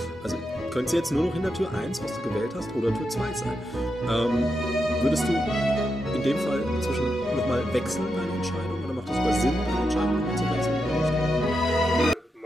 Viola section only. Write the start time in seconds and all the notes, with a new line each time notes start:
0.28 E4 G#4
0.57 E4 G#4
0.86 E4 G#4
1.15 E4 G#4
1.45 E4 G#4
1.73 E4 G#4
2.01 C#4 E4
2.30 C#4 E4
2.59 C#4 E4
2.87 C#4 E4
3.16 B3 D#4
3.45 B3 D#4
3.73 B3 D#4
4.01 B3 D#4
4.30 B3 F#4
4.60 B3 F#4
4.89 B3 F#4
5.18 B3 F#4
5.47 G#3 G#4
5.77 G#3 G#4
6.05 F#3 A#4
6.35 F#3 A#4
6.64 F#3 B4
7.24 G#3 G#4
7.86 C#4 F#4
9.07 D#4
9.37 G#4
9.66 D#4 F#4
10.26 C#4 F#4
10.85 B3 F#4
11.42 G#3 G#4
11.72 A#4
12.01 G#3 B4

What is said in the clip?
Also könnte jetzt nur noch hinter Tür 1, was du gewählt hast, oder Tür 2 sein. Ähm, würdest du in dem Fall zwischen nochmal wechseln deine Entscheidung oder macht es über Sinn, deine Entscheidung nochmal zu wechseln oder nicht? Nö,